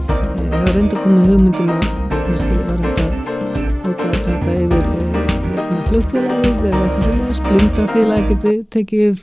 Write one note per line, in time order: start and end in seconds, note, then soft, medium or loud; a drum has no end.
0.08 0.32 C2 loud
0.08 2.09 D#3 medium
0.08 2.09 A#3 medium
0.08 0.30 C4 medium
0.08 0.23 D#4 medium
0.08 0.30 D#4 medium
0.08 2.09 D#4 medium
0.08 0.23 A#4 medium
0.08 0.30 A#4 medium
0.08 0.22 D5 medium
0.08 0.30 D5 medium
0.08 kick loud
0.08 closed hi-hat medium
0.08 low conga medium
0.23 muted clean electric guitar stroke soft
0.23 closed hi-hat medium
0.23 muted conga soft
0.23 high conga medium
0.37 0.61 C2 loud
0.37 muted clean electric guitar stroke soft
0.37 closed hi-hat medium
0.52 0.73 C4 medium
0.52 0.73 D#4 medium
0.52 0.64 D#4 medium
0.52 0.63 A#4 medium
0.52 0.73 A#4 medium
0.52 0.63 D#5 medium
0.52 0.73 D#5 loud
0.52 closed hi-hat soft
0.66 0.90 D#2 medium
0.66 muted clean electric guitar stroke soft
0.66 kick loud
0.66 snare loud
0.66 clap medium
0.66 closed hi-hat medium
0.66 muted conga soft
0.81 0.94 D#4 medium
0.81 0.95 A#4 medium
0.81 0.95 D5 medium
0.81 closed hi-hat soft
0.81 muted conga soft
0.95 1.23 C4 medium
0.95 1.23 D#4 medium
0.95 1.23 A#4 medium
0.95 1.23 D5 medium
0.95 muted clean electric guitar stroke soft
0.95 closed hi-hat medium
1.10 muted clean electric guitar stroke medium
1.10 closed hi-hat medium
1.10 high conga medium
1.24 1.48 A#1 medium
1.24 muted clean electric guitar stroke soft
1.24 kick loud
1.24 closed hi-hat medium
1.38 muted clean electric guitar stroke soft
1.38 closed hi-hat medium
1.53 1.67 D#4 medium
1.53 1.60 A#4 medium
1.53 1.67 A#4 medium
1.53 1.60 D5 medium
1.53 1.66 D5 medium
1.53 closed hi-hat medium
1.67 2.02 C4 medium
1.67 2.02 D#4 medium
1.67 2.03 A#4 medium
1.67 2.03 D#5 medium
1.67 muted clean electric guitar stroke medium
1.67 closed hi-hat medium
1.82 muted clean electric guitar stroke soft
1.82 kick loud
1.82 snare loud
1.82 clap medium
1.82 closed hi-hat medium
1.82 high conga medium
1.96 2.08 C2 medium
1.96 muted clean electric guitar stroke soft
1.96 closed hi-hat medium
1.96 muted conga soft
2.10 2.23 A#1 medium
2.10 4.68 C3 medium
2.10 2.69 A#3 medium
2.10 2.25 C4 medium
2.10 4.68 D4 medium
2.10 2.24 D4 medium
2.10 2.69 D4 medium
2.10 4.68 A4 medium
2.10 2.23 A4 medium
2.10 2.69 A4 medium
2.10 2.69 C5 loud
2.10 open hi-hat medium
2.10 low conga medium
2.25 2.37 B1 medium
2.25 2.37 C4 medium
2.25 2.37 D4 medium
2.25 2.36 A4 medium
2.25 closed hi-hat medium
2.39 2.63 A#1 loud
2.39 2.54 C4 medium
2.39 2.53 D4 medium
2.39 2.53 A4 loud
2.39 kick loud
2.39 closed hi-hat medium
2.39 muted conga soft
2.39 low conga medium
2.54 muted clean electric guitar stroke soft
2.54 closed hi-hat medium
2.54 high conga medium
2.68 2.92 A#1 loud
2.68 muted clean electric guitar stroke soft
2.68 closed hi-hat medium
2.83 3.04 A#3 medium
2.83 2.95 C4 medium
2.83 2.94 D4 medium
2.83 3.04 D4 medium
2.83 2.94 A4 medium
2.83 3.04 A4 medium
2.83 3.04 C5 loud
2.83 closed hi-hat soft
2.97 3.20 C2 loud
2.97 kick loud
2.97 snare loud
2.97 clap medium
2.97 closed hi-hat medium
2.97 muted conga soft
3.12 3.25 C4 medium
3.12 3.25 D4 medium
3.12 3.26 A4 medium
3.12 closed hi-hat medium
3.26 3.54 A#3 medium
3.26 3.54 D4 medium
3.26 3.54 A4 medium
3.26 3.54 C5 loud
3.26 muted clean electric guitar stroke soft
3.26 closed hi-hat medium
3.40 muted clean electric guitar stroke soft
3.40 closed hi-hat medium
3.40 high conga medium
3.55 3.78 A#1 medium
3.55 3.69 C4 medium
3.55 3.69 D4 medium
3.55 3.68 A4 medium
3.55 kick loud
3.55 closed hi-hat medium
3.55 muted conga soft
3.69 muted clean electric guitar stroke soft
3.69 closed hi-hat medium
3.83 3.91 A4 medium
3.83 3.91 C5 medium
3.83 muted clean electric guitar stroke soft
3.83 closed hi-hat medium
3.98 4.33 A#3 medium
3.98 4.10 C4 medium
3.98 4.33 D4 medium
3.98 4.10 D4 medium
3.98 4.10 A4 medium
3.98 4.33 A4 medium
3.98 4.33 C5 medium
3.98 closed hi-hat medium
4.13 muted clean electric guitar stroke soft
4.13 kick loud
4.13 snare loud
4.13 clap loud
4.13 closed hi-hat medium
4.13 muted conga soft
4.13 high conga medium
4.27 4.39 C2 medium
4.27 4.41 C4 medium
4.27 4.41 D4 medium
4.27 4.42 A4 medium
4.27 closed hi-hat soft
4.41 4.53 F2 medium
4.41 4.53 C4 medium
4.41 4.53 D4 medium
4.41 4.54 A#4 medium
4.41 open hi-hat medium
4.41 low conga medium
4.56 4.68 E2 medium
4.56 muted clean electric guitar stroke medium
4.56 closed hi-hat medium
4.71 4.94 D#2 loud
4.71 8.51 D#3 medium
4.71 6.71 G3 medium
4.71 4.91 A#3 medium
4.71 4.85 D4 medium
4.71 6.71 D#4 medium
4.71 4.91 D#4 medium
4.71 4.91 G4 medium
4.71 4.85 G4 medium
4.71 4.84 A#4 medium
4.71 4.92 D5 medium
4.71 kick loud
4.71 closed hi-hat medium
4.71 muted conga soft
4.71 low conga medium
4.85 muted clean electric guitar stroke soft
4.85 closed hi-hat medium
4.85 high conga medium
4.99 5.30 D#2 loud
4.99 muted clean electric guitar stroke soft
4.99 closed hi-hat medium
5.14 5.35 A#3 medium
5.14 5.26 D4 medium
5.14 5.35 D#4 medium
5.14 5.25 G4 medium
5.14 5.35 G4 medium
5.14 5.25 C5 medium
5.14 5.35 D5 loud
5.14 closed hi-hat medium
5.28 5.51 F2 loud
5.28 muted clean electric guitar stroke soft
5.28 kick loud
5.28 snare loud
5.28 clap loud
5.28 closed hi-hat medium
5.28 muted conga soft
5.43 5.56 D4 medium
5.43 5.57 G4 medium
5.43 5.57 A#4 medium
5.43 closed hi-hat medium
5.43 muted conga soft
5.57 5.85 A#3 medium
5.57 5.85 D#4 medium
5.57 5.85 G4 medium
5.57 5.85 D#5 loud
5.57 muted clean electric guitar stroke soft
5.57 closed hi-hat medium
5.72 muted clean electric guitar stroke soft
5.72 closed hi-hat medium
5.72 high conga medium
5.86 6.09 D2 loud
5.86 muted clean electric guitar stroke soft
5.86 kick loud
5.86 closed hi-hat medium
6.00 muted clean electric guitar stroke soft
6.00 closed hi-hat medium
6.00 muted conga soft
6.15 6.29 D4 medium
6.15 6.22 G4 medium
6.15 6.29 G4 medium
6.15 6.28 A#4 medium
6.15 6.22 C5 medium
6.15 closed hi-hat medium
6.29 6.64 A#3 medium
6.29 6.64 D#4 medium
6.29 6.64 G4 medium
6.29 6.64 D5 loud
6.29 muted clean electric guitar stroke medium
6.29 closed hi-hat medium
6.44 muted clean electric guitar stroke soft
6.44 kick loud
6.44 snare loud
6.44 clap medium
6.44 closed hi-hat medium
6.44 muted conga soft
6.44 high conga medium
6.58 6.70 D#2 medium
6.58 muted clean electric guitar stroke medium
6.58 closed hi-hat soft
6.72 6.84 C2 loud
6.72 8.51 A#3 medium
6.72 7.30 C4 medium
6.72 7.30 D#4 medium
6.72 6.87 D#4 medium
6.72 8.51 D#4 medium
6.72 7.30 A#4 medium
6.72 6.86 A#4 medium
6.72 7.30 D5 loud
6.72 6.86 D5 medium
6.72 open hi-hat medium
6.72 low conga medium
6.87 6.98 C#2 medium
6.87 6.99 D#4 medium
6.87 6.99 A#4 medium
6.87 6.98 D5 medium
6.87 closed hi-hat medium
7.01 7.25 C2 loud
7.01 7.16 D#4 medium
7.01 7.15 A#4 medium
7.01 7.15 D5 medium
7.01 kick loud
7.01 closed hi-hat medium
7.01 low conga medium
7.15 muted clean electric guitar stroke soft
7.15 closed hi-hat medium
7.15 high conga medium
7.29 7.53 C2 loud
7.29 muted clean electric guitar stroke soft
7.29 closed hi-hat medium
7.44 7.65 C4 medium
7.44 7.65 D#4 medium
7.44 7.56 D#4 medium
7.44 7.66 A#4 medium
7.44 7.56 A#4 medium
7.44 7.56 D5 medium
7.44 7.66 D5 loud
7.44 closed hi-hat medium
7.58 7.82 D#2 loud
7.58 muted clean electric guitar stroke soft
7.58 kick loud
7.58 snare loud
7.58 clap medium
7.58 closed hi-hat medium
7.58 muted conga soft
7.73 7.87 D#4 medium
7.73 7.87 A#4 medium
7.73 7.87 D5 medium
7.73 closed hi-hat medium
7.73 muted conga soft
7.87 8.15 C4 medium
7.87 8.15 D#4 medium
7.87 8.16 A#4 medium
7.87 8.16 F5 medium
7.87 muted clean electric guitar stroke soft
7.87 closed hi-hat medium
8.02 muted clean electric guitar stroke medium
8.02 closed hi-hat medium
8.02 high conga medium
8.16 8.40 A#1 medium
8.16 8.31 D#4 medium
8.16 8.31 A#4 medium
8.16 8.30 D5 medium
8.16 kick loud
8.16 closed hi-hat medium
8.31 muted clean electric guitar stroke soft
8.31 closed hi-hat medium
8.31 muted conga soft
8.45 8.51 A#4 medium
8.45 8.51 D5 medium
8.45 muted clean electric guitar stroke soft
8.45 closed hi-hat medium